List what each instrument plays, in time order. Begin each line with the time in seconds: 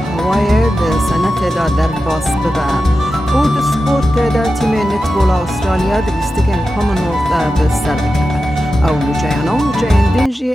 Already playing: upright bass D2, nylon-string guitar D3 A3 C#4 F#4
0.04 cavaquinho A4 C#5 D5, flute A5, pandeiro, maracas
0.18 flute B5, muted cavaquinho stroke, pandeiro, tamborim
0.32 upright bass D2, nylon-string guitar A3 C#4 F#4, cavaquinho A4 C#5 D5, pandeiro, tamborim, maracas, surdo
0.48 upright bass A1, nylon-string guitar A2 A3 C#4 F#4, cavaquinho F#4 A4 C#5 D5, pandeiro, maracas, surdo
0.62 cavaquinho A4 C#5 D5, flute C#6, pandeiro, maracas
0.76 nylon-string guitar A3 C#4 F#4, cavaquinho F#4 A4 C#5 D5, flute D6, pandeiro, tamborim
0.89 upright bass A1, nylon-string guitar D4 F#4 C#5, cavaquinho A4 C#5 D5, flute C#6, pandeiro, tamborim, maracas, surdo
1.06 upright bass B1, nylon-string guitar B3, cavaquinho D4 B4 C#5 D5, pandeiro, maracas, surdo
1.24 pandeiro, tamborim, maracas
1.36 nylon-string guitar D4 F#4 C#5, muted cavaquinho stroke, pandeiro, tamborim
1.50 cavaquinho B4 C#5 D5, pandeiro, maracas, surdo
1.66 upright bass B1, nylon-string guitar F#3, pandeiro, maracas, surdo
1.82 cavaquinho B4 C#5 D5, pandeiro, tamborim, maracas
1.93 cavaquinho D4 B4, flute A5, pandeiro, tamborim
1.97 nylon-string guitar D4 F#4 C#5, cavaquinho C#5 D5
2.06 upright bass B1, cavaquinho D5, flute A5
2.10 cavaquinho B4 C#5, pandeiro, maracas, surdo
2.23 upright bass B1, nylon-string guitar B2 G3 D4, cavaquinho F#4 G4 B4, flute G5, pandeiro, tamborim, maracas, surdo
2.27 nylon-string guitar F#4, cavaquinho D5
2.37 flute B5
2.41 cavaquinho G4 B4 D5, pandeiro, maracas
2.52 flute C#6, muted cavaquinho stroke, pandeiro, tamborim, maracas
2.68 upright bass B1, nylon-string guitar G3 D4 F#4, cavaquinho G4 B4 D5, pandeiro, tamborim, maracas, surdo
2.84 upright bass D2, nylon-string guitar B2, cavaquinho F#4 G4 B4 D5, pandeiro, maracas, surdo
2.98 cavaquinho B4 D5, flute D6, pandeiro, maracas
3.02 cavaquinho G4
3.12 nylon-string guitar G3 D4 F#4, cavaquinho F#4 G4 B4 D5, flute E6, pandeiro, tamborim
3.26 upright bass C#2, cavaquinho G4 B4 D5, flute D6, pandeiro, tamborim, maracas, surdo
3.43 upright bass D2, nylon-string guitar D3 A3 D4 F#4, cavaquinho D4 A4 D5 F#5, pandeiro, maracas, surdo
3.59 pandeiro, tamborim, maracas
3.72 nylon-string guitar A3 D4 F#4, muted cavaquinho stroke, pandeiro, tamborim, maracas
3.86 cavaquinho A4 D5 F#5, pandeiro, maracas, surdo
4.02 upright bass D2, nylon-string guitar A2, pandeiro, maracas, surdo
4.17 nylon-string guitar A3 D4 F#4, cavaquinho A4 D5 F#5, pandeiro, tamborim, maracas
4.30 cavaquinho D4 A4 D5 F#5, flute F#5, pandeiro, tamborim
4.44 upright bass D2, nylon-string guitar B3 D4 G#4, cavaquinho A4 D5 F#5, flute G5, pandeiro, maracas, surdo
4.59 upright bass E2, nylon-string guitar E3, cavaquinho D4 G#4 B4 E5, flute G#5 A5, pandeiro, tamborim, maracas, surdo
4.75 cavaquinho G#4 B4 E5, flute B5, pandeiro, maracas
4.89 muted cavaquinho stroke, pandeiro, tamborim
5.02 upright bass E2, nylon-string guitar B3 D4 G#4, cavaquinho G#4 B4 E5, flute C#6, pandeiro, tamborim, maracas, surdo
5.17 upright bass B1, nylon-string guitar B2, cavaquinho D4 G#4 B4 E5, flute B5, pandeiro, maracas, surdo
5.33 cavaquinho G#4 B4 E5, flute A5, pandeiro, maracas
5.46 nylon-string guitar B3 D4 G#4, cavaquinho D4 G#4 B4 E5, flute G#5, pandeiro, tamborim, maracas
5.61 upright bass E2, cavaquinho G#4 B4 E5, flute A5, pandeiro, tamborim, maracas, surdo
5.78 upright bass A1, nylon-string guitar A2 E3 B3 C#4, cavaquinho A4 B4 C#5 A5, pandeiro, maracas, surdo
5.94 nylon-string guitar E3 B3 C#4, pandeiro, tamborim, maracas, surdo
6.08 muted cavaquinho stroke, pandeiro, tamborim, maracas
6.21 nylon-string guitar E3 B3 C#4, cavaquinho B4 C#5 A5, pandeiro, maracas, surdo
6.37 upright bass A1, nylon-string guitar E3, pandeiro, maracas, surdo
6.53 cavaquinho B4 C#5 A5, pandeiro, tamborim, maracas
6.65 nylon-string guitar E3 B3 C#4, cavaquinho A4 B4 C#5 A5, flute F#5, pandeiro, tamborim, maracas
6.79 upright bass A1, cavaquinho B4 C#5 A5, flute G5, pandeiro, maracas, surdo
6.95 upright bass D2, nylon-string guitar D3 F#3 A3 D4, cavaquinho D4 A4 D5 F#5, flute A5, pandeiro, tamborim, maracas, surdo
7.11 cavaquinho A4 D5 F#5, flute B5, pandeiro, maracas
7.25 muted cavaquinho stroke, pandeiro, tamborim
7.39 upright bass D2, nylon-string guitar F#3 A3 D4, cavaquinho A4 D5 F#5, pandeiro, tamborim, maracas, surdo
7.55 upright bass A1, nylon-string guitar A2, cavaquinho D4 A4 D5 F#5, flute A5, pandeiro, maracas, surdo
7.69 nylon-string guitar F#3 A3 D4, cavaquinho A4 D5 F#5, flute G5, pandeiro, maracas
7.82 cavaquinho D4 A4 D5 F#5, flute F#5, pandeiro, tamborim
7.96 upright bass A1, nylon-string guitar F#3 A3 D4, cavaquinho A4 D5 F#5, pandeiro, tamborim, maracas, surdo
8.13 upright bass D2, nylon-string guitar D3 F#3 A3 D4, cavaquinho D4 A4 D5 F#5, pandeiro, maracas, surdo
8.30 pandeiro, tamborim, maracas
8.42 muted cavaquinho stroke, pandeiro, tamborim
8.56 nylon-string guitar F#3 A3 D4, cavaquinho A4 D5 F#5, pandeiro, maracas, surdo
8.72 upright bass D2, nylon-string guitar A2, pandeiro, maracas, surdo
8.87 nylon-string guitar F#3 A3 D4, cavaquinho A4 D5 F#5, pandeiro, tamborim, maracas
9.00 cavaquinho D4 A4 D5 F#5, flute A5, pandeiro, tamborim
9.14 upright bass C2, cavaquinho A4 D5 F#5, pandeiro, maracas, surdo
9.30 upright bass B1, nylon-string guitar B2 F#3 A3 D4, cavaquinho D4 A4 B4 D5, pandeiro, tamborim, maracas, surdo
9.45 cavaquinho A4 B4 D5, pandeiro, maracas
9.59 flute C#6, muted cavaquinho stroke, pandeiro, maracas
9.73 upright bass B1, nylon-string guitar F#3 A3 D4, cavaquinho A4 B4 D5, flute B5, pandeiro, tamborim, maracas
9.89 upright bass F#2, nylon-string guitar F#2, cavaquinho D4 A4 B4 D5, flute A5, pandeiro, tamborim, maracas, surdo
10.04 nylon-string guitar F#3 A3 D4, cavaquinho A4 B4 D5, pandeiro, maracas
10.18 cavaquinho D4 A4 B4 D5, flute F#5, pandeiro, tamborim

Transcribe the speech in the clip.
هوای ده سنت ده در باس ببه. او ده سپورت ده تیم نتبول استرالیا ده لیستکن کامنولت ده به سرد که او نوچه یانا و نوچه اندنجی